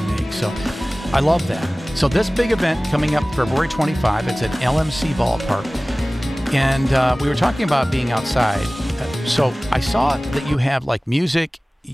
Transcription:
Already playing: ambient pad A2 G#3 E4
0.08 detuned saw bass C#2, synth bell C#6, tambourine
0.18 string section F#3 G#3 A3 E4, kick, ride, tambourine
0.32 analog synth lead F#3, ride, tambourine
0.42 analog synth lead F#3, string section F#3 G#3 A3 E4, ride, tambourine
0.56 detuned saw bass F#1, ride, tambourine
0.66 snare, clap, open hi-hat, tambourine
0.81 detuned saw bass F#1, synth bell B5, snare, tambourine
0.91 synth bell B5, ride, tambourine
1.05 detuned saw bass F#1, snare, tambourine
1.14 analog synth lead F#3, kick, ride, tambourine
1.29 detuned saw bass B1, tambourine
1.39 detuned saw bass F#2, analog synth lead E3, ride, tambourine
1.52 detuned saw bass F#2, snare, tambourine
1.63 detuned saw bass F#2, snare, clap, ride, tambourine
1.77 snare, tambourine
1.87 detuned saw bass E1, ride, tambourine
2.01 analog synth lead A3, kick, tambourine
2.11 detuned saw bass F#1, analog synth lead F#3, string section F#3 G#3 A3 E4, ambient pad D#4, kick, ride, tambourine
2.26 tambourine
2.36 string section F#3 G#3 A3 E4, analog synth lead A3, ride, tambourine
2.50 detuned saw bass F#1, ride, tambourine
2.60 analog synth lead B3, snare, clap, ride, tambourine
2.74 detuned saw bass F#1, analog synth lead F#3, synth bell A5, tambourine
2.84 ride, tambourine
2.97 detuned saw bass F#1, analog synth lead A3, snare, tambourine
3.08 detuned saw bass F#1, synth bell B5, ride, tambourine
3.22 detuned saw bass F#1, analog synth lead F#3, synth bell B5, kick, tambourine
3.32 analog synth lead E4, kick, ride, tambourine
3.46 detuned saw bass F#2, snare, tambourine
3.56 detuned saw bass F#1, synth bell B5, snare, clap, ride, tambourine
3.70 synth bell B5, tambourine
3.81 analog synth lead F#3, ride, tambourine
3.95 detuned saw bass C#2, tambourine
4.05 kick, ride, tambourine
4.19 analog synth lead F#3, ride, tambourine
4.29 string section F#3 G#3 A3 E4, analog synth lead F#3, synth bell F#5, ride, tambourine
4.43 detuned saw bass F#1, synth bell F#5, ride, tambourine
4.53 snare, clap, open hi-hat, tambourine
4.67 detuned saw bass F#1, snare, tambourine
4.77 kick, ride, tambourine
4.92 detuned saw bass F#1, tambourine
5.02 analog synth lead F#3, snare, ride, tambourine
5.16 detuned saw bass B1, tambourine
5.26 detuned saw bass A1, analog synth lead E3, tambourine
5.40 synth bell C#5, ride, tambourine
5.50 snare, clap, ride, tambourine
5.64 snare, ride, tambourine
5.74 detuned saw bass F#1, snare, ride, tambourine
5.88 detuned saw bass A1, analog synth lead A3, snare, ride, tambourine
5.98 detuned saw bass A#1, string section A#3 C4 C#4 G#4, analog synth lead A#3, ambient pad C4 C#4, kick, ride, tambourine
6.13 tambourine, high bongo
6.22 string section A#3 C4 C#4 G#4, analog synth lead C#4, ride, tambourine, high conga
6.37 detuned saw bass A#1, ride, tambourine
6.46 analog synth lead D#4, snare, clap, ride, tambourine, high bongo
6.61 detuned saw bass A#1, analog synth lead A#3, synth bell C#6, tambourine, low conga
6.71 ride, tambourine, high bongo
6.85 detuned saw bass A#1, analog synth lead C#4, snare, tambourine
6.95 detuned saw bass A#1, synth bell D#6, ride, tambourine
7.09 detuned saw bass A#1, analog synth lead A#3, synth bell D#6, kick, tambourine, high bongo
7.19 analog synth lead G#4, kick, ride, tambourine
7.34 detuned saw bass A#2, snare, tambourine, high bongo
7.43 detuned saw bass A#1, snare, clap, ride, tambourine
7.58 tambourine
7.68 analog synth lead A#3, synth bell F6, ride, tambourine, high bongo
7.82 detuned saw bass F2, synth bell F6, tambourine, high conga
7.92 string section A#3 C4 C#4 G#4, kick, ride, tambourine, high bongo
8.07 analog synth lead A#3, ride, tambourine
8.17 analog synth lead A#3, string section A#3 C4 C#4 G#4, ride, tambourine, high conga
8.30 detuned saw bass A#1, ride, tambourine, high bongo
8.41 snare, clap, open hi-hat, tambourine
8.55 detuned saw bass A#1, synth bell D#6, snare, tambourine, high bongo, low conga
8.65 synth bell D#6, ride, tambourine
8.79 detuned saw bass A#1, snare, tambourine
8.89 analog synth lead A#3, kick, ride, tambourine, high bongo
9.03 detuned saw bass D#2, tambourine
9.13 detuned saw bass A#2, analog synth lead G#3, ride, tambourine, high bongo
9.27 detuned saw bass A#2, snare, tambourine
9.38 detuned saw bass A#2, snare, clap, ride, tambourine
9.51 snare, tambourine, high bongo
9.62 detuned saw bass G#1, ride, tambourine
9.76 analog synth lead C#4, kick, tambourine, high bongo, high conga
9.86 detuned saw bass A#1, analog synth lead A#3, string section A#3 C4 C#4 G#4, kick, ride, tambourine
10.00 tambourine
10.10 string section A#3 C4 C#4 G#4, analog synth lead C#4, ride, tambourine, high bongo, high conga
10.23 detuned saw bass A#1, ride, tambourine
10.34 analog synth lead D#4, snare, clap, ride, tambourine, high bongo
10.48 detuned saw bass A#1, analog synth lead A#3, synth bell C#6, tambourine, low conga

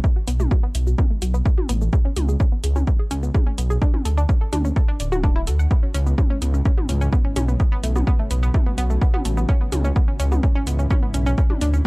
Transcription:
0.04 synth arpeggio sound A3, kick, shaker
0.16 synth arpeggio sound F#4
0.27 detuned saw bass B1, synth arpeggio sound B3, closed hi-hat, shaker
0.40 synth arpeggio sound A3, mid tom, shaker
0.51 synth arpeggio sound F#4, kick, shaker
0.63 synth arpeggio sound B3
0.75 detuned saw bass B1, synth arpeggio sound A3, closed hi-hat, shaker
0.87 synth arpeggio sound F#4, shaker
0.98 synth arpeggio sound B3, kick, mid tom, shaker
1.11 synth arpeggio sound A3
1.22 detuned saw bass B1, synth arpeggio sound F#4, closed hi-hat, shaker
1.34 synth arpeggio sound B3, shaker
1.46 synth arpeggio sound A3, kick, shaker
1.58 synth arpeggio sound F#4, mid tom
1.69 detuned saw bass A1, synth arpeggio sound B3, closed hi-hat, shaker
1.81 synth arpeggio sound A3, shaker
1.93 synth arpeggio sound G#4, kick, shaker
2.05 synth arpeggio sound C#4
2.16 detuned saw bass C#2, synth arpeggio sound B3, closed hi-hat, mid tom, shaker
2.29 synth arpeggio sound G#4, shaker
2.40 synth arpeggio sound C#4, kick, shaker
2.52 synth arpeggio sound B3
2.64 detuned saw bass C#2, synth arpeggio sound G#4, closed hi-hat, shaker
2.76 synth arpeggio sound C#4, mid tom, shaker
2.87 synth arpeggio sound B3, kick, shaker
2.99 synth arpeggio sound G#4
3.11 detuned saw bass C#2, synth arpeggio sound C#4, closed hi-hat, shaker
3.23 synth arpeggio sound B3, shaker
3.34 synth arpeggio sound G#4, kick, mid tom, shaker
3.47 synth arpeggio sound C#4
3.58 detuned saw bass B1, synth arpeggio sound B3, closed hi-hat, shaker
3.70 synth arpeggio sound G#4, shaker
3.82 synth arpeggio sound D4, kick, shaker
3.94 synth arpeggio sound C#4, mid tom
4.05 detuned saw bass D2, synth arpeggio sound A4, closed hi-hat, shaker
4.18 synth arpeggio sound D4, shaker
4.29 synth arpeggio sound C#4, kick, shaker
4.41 synth arpeggio sound A4
4.53 detuned saw bass D2, synth arpeggio sound D4, closed hi-hat, mid tom, shaker
4.65 synth arpeggio sound C#4, shaker
4.76 synth arpeggio sound A4, kick, shaker
4.88 synth arpeggio sound D4
5.00 detuned saw bass D1, synth arpeggio sound D5, closed hi-hat, shaker
5.12 synth arpeggio sound F#4, mid tom, shaker
5.24 synth arpeggio sound D4, kick, shaker
5.36 synth arpeggio sound E4
5.47 detuned saw bass D2, synth arpeggio sound A4, closed hi-hat, shaker
5.59 synth arpeggio sound F#5, shaker
5.71 ambient pad G#2 C#3 E3 C#4 E4, synth arpeggio sound B3, kick, shaker
5.83 synth arpeggio sound C#4
5.94 detuned saw bass C#2, synth arpeggio sound C#4, closed hi-hat, shaker
6.07 synth arpeggio sound B3, shaker
6.18 synth arpeggio sound C#4, kick, mid tom, shaker
6.30 synth arpeggio sound C#4
6.42 detuned saw bass C#2, synth arpeggio sound B3, closed hi-hat, shaker
6.54 synth arpeggio sound C#4, shaker
6.65 synth arpeggio sound C#4, kick, shaker
6.78 synth arpeggio sound B3, mid tom
6.89 detuned saw bass C#2, synth arpeggio sound C#4, closed hi-hat, shaker
7.01 synth arpeggio sound C#4, shaker
7.13 synth arpeggio sound B3, kick, shaker
7.25 synth arpeggio sound C#4
7.36 detuned saw bass B1, synth arpeggio sound C#4, closed hi-hat, mid tom, shaker
7.48 synth arpeggio sound B3, shaker
7.60 ambient pad B2 C#3 F#3 F#4, synth arpeggio sound B3, kick, shaker
7.72 synth arpeggio sound B3
7.83 detuned saw bass B1, synth arpeggio sound A3, closed hi-hat, shaker
7.96 synth arpeggio sound B3, mid tom, shaker
8.07 synth arpeggio sound B3, kick, shaker
8.19 synth arpeggio sound A3
8.31 detuned saw bass B1, synth arpeggio sound B3, closed hi-hat, shaker
8.43 synth arpeggio sound B3, shaker
8.54 synth arpeggio sound A3, kick, mid tom, shaker
8.66 synth arpeggio sound B3
8.78 detuned saw bass B1, synth arpeggio sound B3, closed hi-hat, shaker
8.90 synth arpeggio sound A3, shaker
9.02 synth arpeggio sound B3, kick, shaker
9.14 synth arpeggio sound B3, mid tom
9.25 detuned saw bass A1, synth arpeggio sound A3, closed hi-hat, shaker
9.37 synth arpeggio sound B3, shaker
9.49 ambient pad G#2 E3 E4, synth arpeggio sound C#4, kick, shaker
9.61 synth arpeggio sound B3
9.72 detuned saw bass C#2, synth arpeggio sound C#4, closed hi-hat, mid tom, shaker
9.85 synth arpeggio sound C#4, shaker
9.96 synth arpeggio sound B3, kick, shaker
10.08 synth arpeggio sound C#4
10.20 detuned saw bass C#2, synth arpeggio sound C#4, closed hi-hat, shaker
10.32 synth arpeggio sound B3, mid tom, shaker
10.43 synth arpeggio sound C#4, kick, shaker
10.55 synth arpeggio sound C#4
10.67 detuned saw bass C#2, synth arpeggio sound B3, closed hi-hat, shaker
10.79 synth arpeggio sound C#4, shaker
10.90 synth arpeggio sound C#4, kick, mid tom, shaker
11.03 synth arpeggio sound B3
11.14 detuned saw bass B1, synth arpeggio sound C#4, closed hi-hat, shaker
11.26 synth arpeggio sound C#4, shaker
11.38 ambient pad A2 D3 E3 D4, synth arpeggio sound C#4, kick, shaker
11.50 synth arpeggio sound D4, mid tom
11.61 detuned saw bass D2, synth arpeggio sound D4, closed hi-hat, shaker
11.74 synth arpeggio sound C#4, shaker

